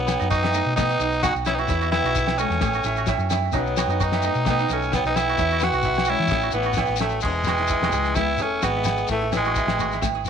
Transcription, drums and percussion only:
0.08 snare, low agogo, shekere
0.20 snare, shekere
0.31 kick, shekere
0.43 snare, low agogo
0.54 shekere
0.77 kick, snare, low agogo, shekere
0.91 shekere
1.00 shekere
1.12 shekere
1.23 kick, snare, low agogo, shekere
1.36 shekere
1.46 snare, low agogo, shekere
1.68 kick, snare, shekere
1.82 shekere
1.92 snare, low agogo
2.05 shekere
2.15 kick, shekere
2.27 snare, low agogo, shekere
2.38 shekere
2.51 snare, shekere
2.61 kick, snare, low agogo, shekere
2.73 shekere
2.84 snare, shekere
2.96 shekere
3.07 kick, snare, low agogo, shekere
3.19 shekere
3.30 snare, low agogo, shekere
3.52 kick, snare, shekere
3.67 shekere
3.77 snare, low agogo, shekere
3.90 shekere
4.01 kick, shekere
4.12 snare, low agogo, shekere
4.22 shekere
4.35 shekere
4.46 kick, snare, low agogo, shekere
4.59 shekere
4.70 snare, shekere
4.82 shekere
4.93 kick, snare, low agogo, shekere
5.05 snare, shekere
5.16 snare, low agogo, shekere
5.38 kick, shekere
5.50 shekere
5.60 snare, low agogo, shekere
5.72 shekere
5.83 kick, shekere
5.94 snare, low agogo, shekere
6.05 shekere
6.17 snare, shekere
6.28 kick, low agogo, shekere
6.32 snare
6.41 shekere
6.51 shekere
6.63 shekere
6.73 snare, shekere
6.77 kick, low agogo
6.86 snare, shekere
6.96 shekere
7.00 snare, low agogo
7.10 shekere
7.21 kick, crash, shekere
7.44 snare, low agogo, shekere
7.57 snare, shekere
7.68 kick, shekere
7.83 snare, low agogo
7.92 shekere
8.04 snare, shekere
8.15 kick, snare, low agogo, shekere
8.38 snare, shekere
8.62 kick, snare, low agogo, shekere
8.84 snare, low agogo, shekere
8.97 shekere
9.07 kick, snare, shekere
9.32 snare, low agogo, shekere
9.44 shekere
9.55 kick, shekere
9.68 snare, low agogo
9.79 shekere
9.92 snare, shekere
10.02 kick, snare, low agogo, shekere
10.25 snare, shekere

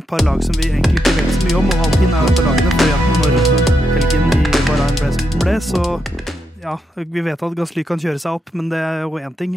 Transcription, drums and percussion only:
0.19 kick, closed hi-hat
0.54 closed hi-hat
0.62 closed hi-hat
0.84 finger snap, kick, closed hi-hat
0.97 finger snap
1.06 snare, clap, closed hi-hat
1.19 finger snap
1.28 snare
1.41 closed hi-hat
1.49 closed hi-hat
1.71 finger snap, open hi-hat
1.84 closed hi-hat
1.93 kick, closed hi-hat
2.28 kick, closed hi-hat
2.36 closed hi-hat
2.58 finger snap, kick, closed hi-hat
2.71 finger snap
2.80 snare, clap, closed hi-hat
3.15 closed hi-hat
3.23 closed hi-hat
3.36 snare
3.45 open hi-hat
3.58 closed hi-hat
3.67 kick, closed hi-hat
4.01 closed hi-hat
4.10 closed hi-hat
4.32 finger snap, kick, closed hi-hat
4.45 finger snap
4.54 snare, clap, closed hi-hat
4.67 finger snap
4.76 snare
4.88 closed hi-hat
4.97 closed hi-hat
5.19 finger snap, open hi-hat
5.32 closed hi-hat
5.41 kick, closed hi-hat
5.75 kick, closed hi-hat
5.84 closed hi-hat
6.06 finger snap, kick, closed hi-hat
6.19 finger snap
6.28 snare, clap, closed hi-hat
6.62 closed hi-hat
6.71 closed hi-hat
6.84 snare
6.93 open hi-hat
7.06 closed hi-hat

